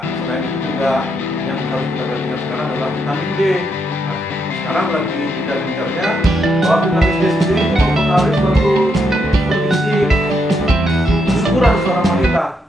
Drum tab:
CC |----------------|----------------|----------------|----------------|
HH |----------------|----------------|----------------|----------------|
SD |----------------|----------------|----------------|----------------|
BD |----------------|----------------|----------------|----------------|

CC |x---------------|----------------|----------------|----------------|
HH |----o---o---o---|o---o---o---o---|o---o---o---o---|o---o---o---o---|
SD |----o----o--o---|----o-------o---|----o-------o---|----o----o--o---|
BD |o-------o-------|o-------o-------|o-------o-----o-|--o-----o-----o-|